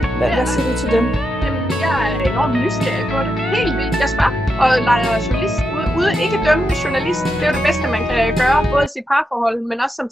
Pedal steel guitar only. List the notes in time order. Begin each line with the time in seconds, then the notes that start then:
0.04 C#5
0.26 C#5
0.34 B4
0.89 C#5
1.16 D#5
1.72 C#5
2.27 E5
2.55 D#5
3.11 E5
3.39 F#5
3.94 A5
4.50 E5
4.78 C#5
5.34 D#5
5.61 E5
6.16 A4
6.57 G#4
6.72 C#5
7.00 B4
7.56 C#5
7.85 D#5
8.40 G#4